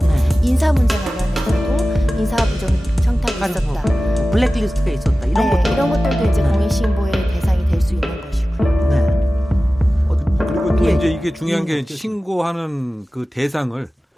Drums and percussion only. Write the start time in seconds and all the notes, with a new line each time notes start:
0.01 kick, closed hi-hat, shaker
0.17 shaker
0.31 kick, closed hi-hat, shaker
0.47 closed hi-hat, shaker
0.60 closed hi-hat
0.77 kick, shaker
0.90 cross-stick, snare, closed hi-hat, shaker
1.06 closed hi-hat, high timbale, shaker
1.19 closed hi-hat
1.36 snare, high timbale, shaker
1.49 kick, closed hi-hat
1.79 closed hi-hat
1.96 kick
2.09 cross-stick, closed hi-hat
2.38 kick, snare, closed hi-hat
2.68 kick, closed hi-hat
2.85 closed hi-hat
2.98 kick, closed hi-hat
3.28 snare, closed hi-hat
3.44 closed hi-hat
3.57 closed hi-hat
3.87 kick, closed hi-hat
4.16 closed hi-hat
4.33 kick
4.46 cross-stick, closed hi-hat
4.76 closed hi-hat
5.06 kick, closed hi-hat
5.22 closed hi-hat
5.36 closed hi-hat
5.52 kick
5.65 snare, closed hi-hat
5.82 closed hi-hat
5.95 closed hi-hat
6.11 snare
6.25 kick, closed hi-hat, shaker
6.42 shaker
6.54 closed hi-hat
6.71 kick, shaker
6.84 cross-stick, closed hi-hat, shaker
7.00 shaker
7.13 kick, snare, closed hi-hat
7.30 shaker
7.43 kick, closed hi-hat, shaker
7.60 closed hi-hat, shaker
7.73 kick, closed hi-hat
7.90 shaker
8.03 snare, closed hi-hat, shaker
8.19 closed hi-hat, shaker
8.32 closed hi-hat, shaker
8.49 shaker
8.62 kick, closed hi-hat, shaker
8.79 closed hi-hat, shaker
8.92 closed hi-hat
9.08 kick, shaker
9.22 closed hi-hat, shaker
9.38 closed hi-hat, shaker
9.51 kick, closed hi-hat
9.68 shaker
9.81 kick, closed hi-hat, shaker
9.97 closed hi-hat, shaker
10.11 closed hi-hat
10.27 kick, shaker
10.40 cross-stick, snare, closed hi-hat
10.57 closed hi-hat, high timbale, shaker
10.70 kick, crash, shaker